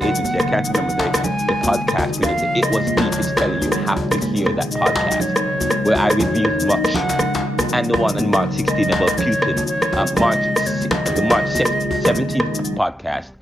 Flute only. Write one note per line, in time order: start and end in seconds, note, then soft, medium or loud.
0.00 0.71 F#5 loud
0.75 1.26 F#5 medium
1.24 1.97 G#5 medium
2.24 2.65 F5 loud
2.63 2.99 D#5 medium
2.97 3.97 C#5 medium
4.71 5.22 D#5 medium
5.21 6.20 C#5 medium
6.20 6.72 C#5 medium
6.70 6.96 D#5 medium
6.95 7.44 F#5 loud
8.68 9.19 D#5 loud
9.18 9.67 C#5 loud
9.68 10.14 C#5 loud
10.17 10.68 D#5 loud
10.66 10.91 C#5 medium
10.91 12.61 D#5 loud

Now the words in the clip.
agency, I can't remember the the podcast presenter. It was deep. It's telling you have to hear that podcast where I revealed much, and the one on March 16 about Putin. Um, March the March 17th podcast.